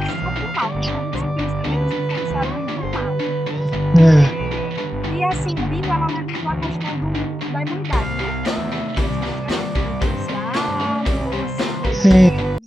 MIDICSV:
0, 0, Header, 1, 5, 480
1, 0, Start_track
1, 0, Key_signature, 1, "major"
1, 0, Tempo, 522648
1, 1526, Time_signature, 4, 2, 24, 8
1, 11555, End_track
2, 0, Start_track
2, 0, Title_t, "Harmonica"
2, 0, Program_c, 0, 22
2, 0, Note_on_c, 0, 79, 102
2, 86, Note_on_c, 0, 77, 97
2, 99, Note_off_c, 0, 79, 0
2, 566, Note_off_c, 0, 77, 0
2, 571, Note_on_c, 0, 74, 87
2, 1016, Note_off_c, 0, 74, 0
2, 1055, Note_on_c, 0, 74, 87
2, 1497, Note_off_c, 0, 74, 0
2, 1536, Note_on_c, 0, 71, 98
2, 2215, Note_off_c, 0, 71, 0
2, 2246, Note_on_c, 0, 74, 88
2, 2604, Note_off_c, 0, 74, 0
2, 2604, Note_on_c, 0, 72, 88
2, 2735, Note_on_c, 0, 71, 89
2, 2749, Note_off_c, 0, 72, 0
2, 3211, Note_off_c, 0, 71, 0
2, 3216, Note_on_c, 0, 71, 81
2, 5092, Note_off_c, 0, 71, 0
2, 7309, Note_on_c, 0, 72, 73
2, 7309, Note_on_c, 0, 74, 73
2, 7309, Note_on_c, 0, 77, 105
2, 7366, Note_off_c, 0, 74, 0
2, 7368, Note_off_c, 0, 72, 0
2, 7742, Note_off_c, 0, 77, 0
2, 7778, Note_on_c, 0, 76, 92
2, 8217, Note_off_c, 0, 76, 0
2, 8259, Note_on_c, 0, 74, 86
2, 8697, Note_off_c, 0, 74, 0
2, 8734, Note_on_c, 0, 74, 85
2, 9212, Note_on_c, 0, 72, 98
2, 9226, Note_off_c, 0, 74, 0
2, 9918, Note_off_c, 0, 72, 0
2, 9924, Note_on_c, 0, 74, 88
2, 10338, Note_on_c, 0, 71, 64
2, 10352, Note_off_c, 0, 74, 0
2, 10402, Note_on_c, 0, 72, 89
2, 10416, Note_off_c, 0, 71, 0
2, 10877, Note_on_c, 0, 71, 84
2, 10891, Note_off_c, 0, 72, 0
2, 11555, Note_off_c, 0, 71, 0
2, 11555, End_track
3, 0, Start_track
3, 0, Title_t, "Distorted electric guitar"
3, 0, Program_c, 1, 30
3, 82, Note_on_c, 1, 52, 80
3, 85, Note_on_c, 1, 43, 77
3, 299, Note_off_c, 1, 52, 0
3, 301, Note_off_c, 1, 43, 0
3, 327, Note_on_c, 1, 43, 62
3, 332, Note_on_c, 1, 52, 72
3, 542, Note_off_c, 1, 43, 0
3, 545, Note_off_c, 1, 52, 0
3, 565, Note_on_c, 1, 43, 78
3, 570, Note_on_c, 1, 50, 84
3, 781, Note_off_c, 1, 43, 0
3, 784, Note_off_c, 1, 50, 0
3, 802, Note_on_c, 1, 43, 61
3, 803, Note_on_c, 1, 50, 73
3, 1020, Note_off_c, 1, 43, 0
3, 1021, Note_off_c, 1, 50, 0
3, 1037, Note_on_c, 1, 43, 81
3, 1038, Note_on_c, 1, 50, 80
3, 1258, Note_off_c, 1, 43, 0
3, 1258, Note_off_c, 1, 50, 0
3, 1277, Note_on_c, 1, 43, 59
3, 1284, Note_on_c, 1, 50, 74
3, 1498, Note_off_c, 1, 43, 0
3, 1501, Note_off_c, 1, 50, 0
3, 1508, Note_on_c, 1, 43, 76
3, 1516, Note_on_c, 1, 50, 74
3, 1733, Note_off_c, 1, 43, 0
3, 1737, Note_off_c, 1, 50, 0
3, 1751, Note_on_c, 1, 43, 63
3, 1760, Note_on_c, 1, 50, 75
3, 1975, Note_off_c, 1, 43, 0
3, 1979, Note_off_c, 1, 50, 0
3, 1987, Note_on_c, 1, 43, 74
3, 1993, Note_on_c, 1, 52, 79
3, 2213, Note_off_c, 1, 43, 0
3, 2216, Note_off_c, 1, 52, 0
3, 2224, Note_on_c, 1, 43, 63
3, 2233, Note_on_c, 1, 52, 76
3, 2451, Note_off_c, 1, 43, 0
3, 2456, Note_off_c, 1, 52, 0
3, 2463, Note_on_c, 1, 43, 79
3, 2468, Note_on_c, 1, 50, 91
3, 2683, Note_off_c, 1, 43, 0
3, 2689, Note_off_c, 1, 50, 0
3, 2694, Note_on_c, 1, 43, 69
3, 2700, Note_on_c, 1, 50, 70
3, 2926, Note_off_c, 1, 43, 0
3, 2929, Note_off_c, 1, 50, 0
3, 2936, Note_on_c, 1, 43, 72
3, 2942, Note_on_c, 1, 50, 94
3, 3167, Note_off_c, 1, 43, 0
3, 3170, Note_off_c, 1, 50, 0
3, 3182, Note_on_c, 1, 43, 67
3, 3184, Note_on_c, 1, 50, 79
3, 3410, Note_off_c, 1, 43, 0
3, 3411, Note_off_c, 1, 50, 0
3, 3424, Note_on_c, 1, 43, 69
3, 3426, Note_on_c, 1, 50, 80
3, 3643, Note_off_c, 1, 43, 0
3, 3644, Note_off_c, 1, 50, 0
3, 3654, Note_on_c, 1, 43, 68
3, 3655, Note_on_c, 1, 50, 83
3, 3886, Note_off_c, 1, 43, 0
3, 3886, Note_off_c, 1, 50, 0
3, 3896, Note_on_c, 1, 43, 81
3, 3901, Note_on_c, 1, 52, 79
3, 4126, Note_off_c, 1, 43, 0
3, 4129, Note_off_c, 1, 52, 0
3, 4144, Note_on_c, 1, 43, 73
3, 4148, Note_on_c, 1, 52, 71
3, 4371, Note_off_c, 1, 43, 0
3, 4373, Note_off_c, 1, 52, 0
3, 4385, Note_on_c, 1, 43, 81
3, 4387, Note_on_c, 1, 50, 88
3, 4611, Note_off_c, 1, 43, 0
3, 4612, Note_off_c, 1, 50, 0
3, 4626, Note_on_c, 1, 43, 72
3, 4631, Note_on_c, 1, 50, 73
3, 4851, Note_off_c, 1, 43, 0
3, 4854, Note_off_c, 1, 50, 0
3, 4878, Note_on_c, 1, 43, 80
3, 4883, Note_on_c, 1, 50, 92
3, 5097, Note_off_c, 1, 43, 0
3, 5100, Note_off_c, 1, 50, 0
3, 5118, Note_on_c, 1, 50, 75
3, 5119, Note_on_c, 1, 43, 64
3, 5337, Note_off_c, 1, 43, 0
3, 5337, Note_off_c, 1, 50, 0
3, 5359, Note_on_c, 1, 43, 74
3, 5367, Note_on_c, 1, 50, 82
3, 5577, Note_off_c, 1, 43, 0
3, 5581, Note_off_c, 1, 50, 0
3, 5594, Note_on_c, 1, 50, 76
3, 5596, Note_on_c, 1, 43, 66
3, 5814, Note_off_c, 1, 50, 0
3, 5816, Note_off_c, 1, 43, 0
3, 5831, Note_on_c, 1, 43, 79
3, 5842, Note_on_c, 1, 52, 85
3, 6053, Note_off_c, 1, 43, 0
3, 6059, Note_off_c, 1, 52, 0
3, 6085, Note_on_c, 1, 43, 61
3, 6088, Note_on_c, 1, 52, 68
3, 6300, Note_off_c, 1, 43, 0
3, 6301, Note_off_c, 1, 52, 0
3, 6313, Note_on_c, 1, 43, 74
3, 6323, Note_on_c, 1, 50, 88
3, 6534, Note_off_c, 1, 43, 0
3, 6539, Note_off_c, 1, 50, 0
3, 6565, Note_on_c, 1, 43, 63
3, 6571, Note_on_c, 1, 50, 71
3, 6780, Note_off_c, 1, 43, 0
3, 6783, Note_off_c, 1, 50, 0
3, 6809, Note_on_c, 1, 43, 75
3, 6814, Note_on_c, 1, 50, 78
3, 7021, Note_off_c, 1, 43, 0
3, 7024, Note_off_c, 1, 50, 0
3, 7046, Note_on_c, 1, 43, 67
3, 7048, Note_on_c, 1, 50, 72
3, 7260, Note_off_c, 1, 43, 0
3, 7261, Note_off_c, 1, 50, 0
3, 7284, Note_on_c, 1, 48, 77
3, 7288, Note_on_c, 1, 55, 78
3, 7499, Note_off_c, 1, 48, 0
3, 7501, Note_off_c, 1, 55, 0
3, 7525, Note_on_c, 1, 48, 65
3, 7528, Note_on_c, 1, 55, 78
3, 7739, Note_off_c, 1, 48, 0
3, 7741, Note_off_c, 1, 55, 0
3, 7764, Note_on_c, 1, 57, 82
3, 7765, Note_on_c, 1, 48, 75
3, 7979, Note_off_c, 1, 48, 0
3, 7979, Note_off_c, 1, 57, 0
3, 8012, Note_on_c, 1, 48, 66
3, 8016, Note_on_c, 1, 57, 78
3, 8222, Note_off_c, 1, 48, 0
3, 8225, Note_off_c, 1, 57, 0
3, 8237, Note_on_c, 1, 48, 81
3, 8245, Note_on_c, 1, 55, 84
3, 8455, Note_off_c, 1, 48, 0
3, 8459, Note_off_c, 1, 55, 0
3, 8477, Note_on_c, 1, 48, 69
3, 8484, Note_on_c, 1, 55, 69
3, 8695, Note_off_c, 1, 48, 0
3, 8699, Note_off_c, 1, 55, 0
3, 8714, Note_on_c, 1, 48, 69
3, 8721, Note_on_c, 1, 55, 81
3, 8934, Note_off_c, 1, 48, 0
3, 8937, Note_off_c, 1, 55, 0
3, 8955, Note_on_c, 1, 48, 70
3, 8958, Note_on_c, 1, 55, 68
3, 9174, Note_off_c, 1, 48, 0
3, 9175, Note_off_c, 1, 55, 0
3, 9193, Note_on_c, 1, 48, 73
3, 9193, Note_on_c, 1, 55, 85
3, 9413, Note_off_c, 1, 48, 0
3, 9413, Note_off_c, 1, 55, 0
3, 9446, Note_on_c, 1, 48, 67
3, 9450, Note_on_c, 1, 55, 76
3, 9660, Note_off_c, 1, 48, 0
3, 9662, Note_off_c, 1, 55, 0
3, 9676, Note_on_c, 1, 48, 79
3, 9679, Note_on_c, 1, 57, 86
3, 9895, Note_off_c, 1, 48, 0
3, 9896, Note_off_c, 1, 57, 0
3, 9917, Note_on_c, 1, 48, 66
3, 9928, Note_on_c, 1, 57, 71
3, 10136, Note_off_c, 1, 48, 0
3, 10141, Note_off_c, 1, 57, 0
3, 10152, Note_on_c, 1, 48, 76
3, 10160, Note_on_c, 1, 55, 87
3, 10373, Note_off_c, 1, 48, 0
3, 10377, Note_off_c, 1, 55, 0
3, 10396, Note_on_c, 1, 48, 71
3, 10403, Note_on_c, 1, 55, 74
3, 10616, Note_off_c, 1, 48, 0
3, 10619, Note_off_c, 1, 55, 0
3, 10638, Note_on_c, 1, 48, 76
3, 10642, Note_on_c, 1, 55, 76
3, 10856, Note_off_c, 1, 48, 0
3, 10858, Note_off_c, 1, 55, 0
3, 10874, Note_on_c, 1, 48, 68
3, 10882, Note_on_c, 1, 55, 77
3, 11095, Note_off_c, 1, 48, 0
3, 11098, Note_off_c, 1, 55, 0
3, 11122, Note_on_c, 1, 43, 78
3, 11130, Note_on_c, 1, 50, 81
3, 11339, Note_off_c, 1, 43, 0
3, 11343, Note_off_c, 1, 50, 0
3, 11372, Note_on_c, 1, 43, 68
3, 11376, Note_on_c, 1, 50, 80
3, 11555, Note_off_c, 1, 43, 0
3, 11555, Note_off_c, 1, 50, 0
3, 11555, End_track
4, 0, Start_track
4, 0, Title_t, "Fingered electric bass"
4, 0, Program_c, 2, 33
4, 199, Note_on_c, 2, 35, 76
4, 385, Note_off_c, 2, 35, 0
4, 686, Note_on_c, 2, 31, 78
4, 869, Note_off_c, 2, 31, 0
4, 1043, Note_on_c, 2, 35, 83
4, 1135, Note_off_c, 2, 35, 0
4, 1273, Note_on_c, 2, 31, 89
4, 1461, Note_off_c, 2, 31, 0
4, 1526, Note_on_c, 2, 38, 89
4, 1709, Note_off_c, 2, 38, 0
4, 2115, Note_on_c, 2, 38, 74
4, 2302, Note_off_c, 2, 38, 0
4, 2601, Note_on_c, 2, 31, 80
4, 2786, Note_off_c, 2, 31, 0
4, 3436, Note_on_c, 2, 31, 86
4, 3897, Note_off_c, 2, 31, 0
4, 4038, Note_on_c, 2, 35, 75
4, 4223, Note_off_c, 2, 35, 0
4, 4522, Note_on_c, 2, 31, 79
4, 4706, Note_off_c, 2, 31, 0
4, 4886, Note_on_c, 2, 35, 77
4, 4977, Note_off_c, 2, 35, 0
4, 5121, Note_on_c, 2, 31, 91
4, 5305, Note_off_c, 2, 31, 0
4, 5365, Note_on_c, 2, 38, 83
4, 5548, Note_off_c, 2, 38, 0
4, 5964, Note_on_c, 2, 38, 73
4, 6146, Note_off_c, 2, 38, 0
4, 6446, Note_on_c, 2, 31, 78
4, 6628, Note_off_c, 2, 31, 0
4, 7281, Note_on_c, 2, 36, 83
4, 7739, Note_off_c, 2, 36, 0
4, 7875, Note_on_c, 2, 40, 74
4, 8060, Note_off_c, 2, 40, 0
4, 8352, Note_on_c, 2, 36, 79
4, 8538, Note_off_c, 2, 36, 0
4, 8712, Note_on_c, 2, 40, 77
4, 8807, Note_off_c, 2, 40, 0
4, 8958, Note_on_c, 2, 36, 90
4, 9142, Note_off_c, 2, 36, 0
4, 9198, Note_on_c, 2, 43, 85
4, 9383, Note_off_c, 2, 43, 0
4, 9807, Note_on_c, 2, 43, 75
4, 9988, Note_off_c, 2, 43, 0
4, 10285, Note_on_c, 2, 36, 81
4, 10467, Note_off_c, 2, 36, 0
4, 11116, Note_on_c, 2, 31, 86
4, 11555, Note_off_c, 2, 31, 0
4, 11555, End_track
5, 0, Start_track
5, 0, Title_t, "Drums"
5, 7281, Note_on_c, 9, 36, 93
5, 7281, Note_on_c, 9, 46, 41
5, 7372, Note_off_c, 9, 36, 0
5, 7373, Note_off_c, 9, 46, 0
5, 7763, Note_on_c, 9, 46, 43
5, 7771, Note_on_c, 9, 38, 99
5, 7855, Note_off_c, 9, 46, 0
5, 7863, Note_off_c, 9, 38, 0
5, 8239, Note_on_c, 9, 36, 96
5, 8241, Note_on_c, 9, 46, 44
5, 8331, Note_off_c, 9, 36, 0
5, 8333, Note_off_c, 9, 46, 0
5, 8489, Note_on_c, 9, 38, 29
5, 8581, Note_off_c, 9, 38, 0
5, 8718, Note_on_c, 9, 46, 47
5, 8726, Note_on_c, 9, 38, 99
5, 8810, Note_off_c, 9, 46, 0
5, 8818, Note_off_c, 9, 38, 0
5, 8959, Note_on_c, 9, 36, 74
5, 9051, Note_off_c, 9, 36, 0
5, 9200, Note_on_c, 9, 36, 103
5, 9202, Note_on_c, 9, 46, 44
5, 9292, Note_off_c, 9, 36, 0
5, 9294, Note_off_c, 9, 46, 0
5, 9679, Note_on_c, 9, 46, 44
5, 9687, Note_on_c, 9, 38, 93
5, 9770, Note_off_c, 9, 46, 0
5, 9779, Note_off_c, 9, 38, 0
5, 10161, Note_on_c, 9, 36, 102
5, 10163, Note_on_c, 9, 46, 47
5, 10253, Note_off_c, 9, 36, 0
5, 10255, Note_off_c, 9, 46, 0
5, 10640, Note_on_c, 9, 46, 46
5, 10649, Note_on_c, 9, 38, 102
5, 10732, Note_off_c, 9, 46, 0
5, 10741, Note_off_c, 9, 38, 0
5, 10880, Note_on_c, 9, 36, 75
5, 10972, Note_off_c, 9, 36, 0
5, 11117, Note_on_c, 9, 46, 44
5, 11120, Note_on_c, 9, 36, 91
5, 11209, Note_off_c, 9, 46, 0
5, 11211, Note_off_c, 9, 36, 0
5, 11555, End_track
0, 0, End_of_file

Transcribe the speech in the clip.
só por mal mesmo. A gente só queria saber dos influenciadores do mal. É. É, e assim, Bill, ela levantou a questão do, da imunidade, né? Ela disse que não sabe se ele foi influenciado, se foi sim,